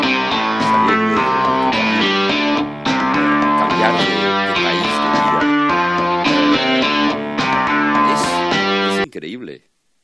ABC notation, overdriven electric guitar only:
X:1
M:4/4
L:1/8
Q:1/4=106
K:Ddor
V:1 name="Overdriven electric guitar" clef=bass
C, A,,2 A, C,2 A,, G, | D, D, C, D,2 F, G,2 | F, D,2 D F,2 D, C | D, D, C, D,2 F, G,2 |]